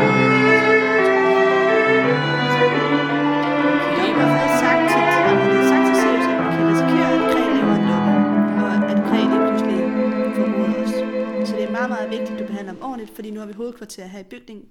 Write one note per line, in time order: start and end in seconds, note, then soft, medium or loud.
0.00 2.00 C2 medium
0.00 1.00 A4 loud
0.00 0.33 C5 medium
0.14 0.40 C3 soft
0.31 0.58 C4 soft
0.31 0.66 D5 medium
0.47 0.75 E4 medium
0.64 0.92 A4 medium
0.64 2.03 E5 medium
0.82 1.09 C5 medium
0.98 1.70 G4 medium
0.98 1.27 E5 medium
1.16 1.44 A5 medium
1.33 1.61 E5 medium
1.51 1.79 C5 medium
1.68 1.97 E4 medium
1.68 2.04 A4 medium
1.86 2.04 C3 soft
2.04 4.11 D2 medium
2.04 2.76 B4 medium
2.04 3.11 D5 medium
2.22 2.51 A2 soft
2.39 2.68 B3 medium
2.57 2.85 F4 soft
2.74 3.07 D4 medium
2.74 3.02 A4 soft
2.92 3.20 B4 soft
3.08 4.12 D4 medium
3.08 3.46 B4 medium
3.08 3.37 F5 soft
3.26 3.54 A5 soft
3.43 3.79 C5 medium
3.43 3.72 F5 medium
3.60 3.90 B4 soft
3.79 4.08 F4 soft
3.79 4.15 B4 medium
3.97 4.15 A2 soft
4.15 5.21 D2 medium
4.15 4.89 E4 medium
4.15 5.26 B4 medium
4.34 4.62 D3 soft
4.52 4.80 B3 soft
4.70 4.99 E4 soft
4.87 5.26 F4 medium
4.87 5.17 G#4 soft
5.07 5.24 B4 soft
5.24 6.34 C2 medium
5.24 6.00 G4 medium
5.24 6.39 E5 medium
5.44 5.73 C3 soft
5.62 5.91 C4 soft
5.80 6.10 E4 soft
5.98 6.35 F4 medium
5.98 6.29 A4 soft
6.19 6.38 C5 soft
6.36 7.58 E2 soft
6.36 7.62 E4 medium
6.36 7.63 C5 medium
6.59 6.90 E3 soft
6.78 7.10 C4 soft
6.98 7.31 E4 soft
7.20 7.53 A4 soft
7.41 7.62 C5 soft
7.60 9.02 E2 soft
7.60 9.04 G#3 medium
7.60 8.31 B4 soft
7.84 8.22 B2 soft
8.07 8.46 D4 soft
8.32 8.72 E4 soft
8.57 8.96 B4 soft
8.82 9.05 D5 soft
9.05 12.36 A2 soft
9.05 12.36 A3 medium
9.05 12.38 C5 soft
9.12 12.43 A3 soft
9.19 12.50 C4 soft
9.26 12.57 E4 soft
9.33 12.64 A4 soft
9.40 12.71 E5 soft